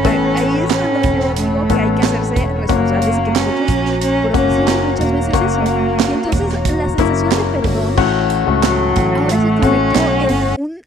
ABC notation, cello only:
X:1
M:4/4
L:1/8
Q:1/4=91
K:Amix
V:1 name="Cello"
C2 C2 A,3 z | ^A,2 C2 C C2 A,- | ^A,4- A, z3 | z2 F,2 A, C3 |]